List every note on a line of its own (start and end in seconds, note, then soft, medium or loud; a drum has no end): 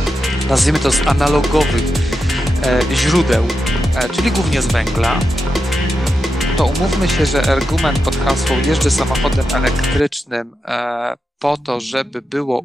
0.00 10.00 F3 medium
0.00 10.00 C4 medium
0.00 10.00 F4 medium
0.00 2.46 G#4 medium
0.06 0.91 C2 loud
0.06 snare loud
0.06 closed hi-hat medium
0.06 ride medium
0.15 snare soft
0.15 shaker soft
0.24 0.31 F3 medium
0.24 0.31 C4 medium
0.24 0.31 F4 medium
0.24 closed hi-hat loud
0.24 ride medium
0.24 shaker medium
0.41 closed hi-hat medium
0.41 ride medium
0.58 kick loud
0.58 closed hi-hat loud
0.58 ride medium
0.58 shaker medium
0.67 ride soft
0.75 snare loud
0.75 closed hi-hat medium
0.75 ride medium
0.84 shaker soft
0.92 1.25 D#1 loud
0.92 0.99 F3 medium
0.92 0.99 C4 medium
0.92 0.99 F4 loud
0.92 closed hi-hat loud
0.92 ride medium
0.92 shaker medium
1.01 cross-stick medium
1.10 kick loud
1.10 closed hi-hat medium
1.10 ride medium
1.18 shaker soft
1.27 2.11 F1 loud
1.27 closed hi-hat loud
1.27 ride medium
1.27 shaker medium
1.35 cross-stick medium
1.44 snare loud
1.44 closed hi-hat medium
1.44 ride loud
1.53 snare medium
1.53 shaker soft
1.61 1.68 F3 medium
1.61 1.68 C4 medium
1.61 1.68 F4 loud
1.61 closed hi-hat medium
1.61 ride medium
1.61 shaker medium
1.70 kick medium
1.70 snare medium
1.78 closed hi-hat medium
1.78 ride medium
1.87 shaker soft
1.95 kick loud
1.95 closed hi-hat loud
1.95 ride medium
1.95 shaker medium
2.12 2.45 F1 loud
2.12 snare loud
2.12 closed hi-hat medium
2.12 ride medium
2.21 kick loud
2.21 cross-stick soft
2.21 shaker soft
2.29 2.37 F3 medium
2.29 2.37 C4 medium
2.29 2.37 F4 loud
2.29 closed hi-hat loud
2.29 ride medium
2.29 shaker medium
2.38 cross-stick medium
2.47 2.80 F1 loud
2.47 5.20 C5 medium
2.47 kick loud
2.47 closed hi-hat medium
2.47 ride medium
2.55 shaker soft
2.64 closed hi-hat loud
2.64 ride medium
2.64 shaker medium
2.73 cross-stick medium
2.80 3.65 C2 medium
2.80 snare loud
2.80 closed hi-hat medium
2.80 ride medium
2.89 snare soft
2.89 shaker soft
2.98 3.05 F3 medium
2.98 3.05 C4 medium
2.98 3.05 F4 loud
2.98 closed hi-hat medium
2.98 ride medium
2.98 shaker medium
3.15 closed hi-hat medium
3.15 ride loud
3.32 kick loud
3.32 closed hi-hat medium
3.32 ride medium
3.32 shaker medium
3.49 snare loud
3.49 closed hi-hat medium
3.49 ride medium
3.57 ride medium
3.57 shaker soft
3.67 4.00 D#1 loud
3.67 3.74 F3 medium
3.67 3.74 C4 medium
3.67 3.74 F4 loud
3.67 closed hi-hat medium
3.67 ride medium
3.67 shaker medium
3.75 cross-stick medium
3.75 ride medium
3.84 kick loud
3.84 closed hi-hat medium
3.84 ride medium
3.93 shaker soft
4.01 closed hi-hat medium
4.01 ride medium
4.01 shaker medium
4.10 cross-stick medium
4.18 4.51 C2 medium
4.18 snare loud
4.18 closed hi-hat medium
4.18 ride medium
4.27 snare medium
4.27 shaker soft
4.35 closed hi-hat medium
4.35 ride medium
4.35 shaker medium
4.44 kick medium
4.44 snare medium
4.53 5.20 D#1 loud
4.53 closed hi-hat medium
4.53 ride medium
4.61 shaker soft
4.70 kick loud
4.70 closed hi-hat medium
4.70 ride medium
4.70 shaker medium
4.87 snare loud
4.87 closed hi-hat medium
4.87 ride medium
4.95 kick loud
4.95 cross-stick soft
4.95 shaker soft
5.04 5.11 F3 medium
5.04 5.11 C4 medium
5.04 5.11 F4 loud
5.04 closed hi-hat medium
5.04 ride medium
5.04 shaker medium
5.13 cross-stick medium
5.21 5.54 F1 medium
5.21 7.94 G#4 medium
5.21 kick loud
5.21 closed hi-hat medium
5.21 ride medium
5.30 shaker soft
5.38 closed hi-hat medium
5.38 ride medium
5.38 shaker medium
5.47 cross-stick medium
5.55 6.40 C2 loud
5.55 snare loud
5.55 closed hi-hat medium
5.55 ride medium
5.64 snare soft
5.64 shaker soft
5.72 5.79 F3 medium
5.72 5.79 C4 medium
5.72 5.79 F4 medium
5.72 closed hi-hat medium
5.72 ride medium
5.72 shaker medium
5.90 closed hi-hat medium
5.90 ride medium
6.07 kick loud
6.07 closed hi-hat loud
6.07 ride medium
6.07 shaker medium
6.16 ride soft
6.24 snare loud
6.24 closed hi-hat medium
6.24 ride medium
6.33 shaker soft
6.40 6.74 D#1 medium
6.40 6.48 F3 medium
6.40 6.48 C4 medium
6.40 6.48 F4 medium
6.40 closed hi-hat medium
6.40 ride medium
6.40 shaker medium
6.50 cross-stick medium
6.58 kick loud
6.58 closed hi-hat medium
6.58 ride medium
6.67 shaker soft
6.75 7.60 F1 loud
6.75 closed hi-hat medium
6.75 ride medium
6.75 shaker medium
6.84 cross-stick medium
6.93 snare loud
6.93 closed hi-hat medium
6.93 ride loud
7.01 snare soft
7.01 shaker soft
7.09 7.17 F3 medium
7.09 7.17 C4 medium
7.09 7.17 F4 loud
7.09 closed hi-hat medium
7.09 ride medium
7.09 shaker medium
7.18 kick medium
7.18 snare medium
7.26 closed hi-hat medium
7.26 ride medium
7.35 shaker soft
7.44 kick loud
7.44 closed hi-hat loud
7.44 ride medium
7.44 shaker medium
7.61 7.94 F1 medium
7.61 snare loud
7.61 closed hi-hat medium
7.61 ride medium
7.70 kick loud
7.70 cross-stick soft
7.70 shaker soft
7.78 7.85 F3 medium
7.78 7.85 C4 medium
7.78 7.85 F4 loud
7.78 closed hi-hat loud
7.78 ride medium
7.78 shaker medium
7.87 cross-stick medium
7.95 8.28 F1 loud
7.95 10.00 A#4 medium
7.95 kick loud
7.95 closed hi-hat medium
7.95 ride medium
8.04 shaker soft
8.12 closed hi-hat loud
8.12 ride medium
8.12 shaker medium
8.21 cross-stick medium
8.29 9.14 C2 loud
8.29 snare loud
8.29 closed hi-hat medium
8.29 ride medium
8.38 snare soft
8.38 shaker soft
8.47 8.54 F3 medium
8.47 8.54 C4 medium
8.47 8.54 F4 loud
8.47 closed hi-hat medium
8.47 ride medium
8.47 shaker medium
8.63 closed hi-hat medium
8.63 ride medium
8.81 kick loud
8.81 closed hi-hat loud
8.81 ride medium
8.81 shaker medium
8.89 ride soft
8.98 snare loud
8.98 closed hi-hat medium
8.98 ride medium
9.07 shaker soft
9.15 9.48 D#1 loud
9.15 9.22 F3 medium
9.15 9.22 C4 medium
9.15 9.22 F4 medium
9.15 closed hi-hat loud
9.15 ride medium
9.15 shaker medium
9.24 cross-stick medium
9.33 kick loud
9.33 closed hi-hat medium
9.33 ride medium
9.41 shaker soft
9.49 10.00 F1 loud
9.49 closed hi-hat loud
9.49 ride medium
9.49 shaker medium
9.58 cross-stick medium
9.67 snare loud
9.67 closed hi-hat medium
9.67 ride medium
9.75 snare medium
9.75 shaker soft
9.84 9.91 F3 medium
9.84 9.91 C4 medium
9.84 9.91 F4 loud
9.84 closed hi-hat loud
9.84 ride medium
9.84 shaker medium
9.93 kick medium
9.93 snare medium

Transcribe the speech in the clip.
nazwijmy to z analogowych e, źródeł, e, czyli głównie z węgla, to umówmy się, że argument pod hasło jeżdżę samochodem elektrycznym e, po to, żeby było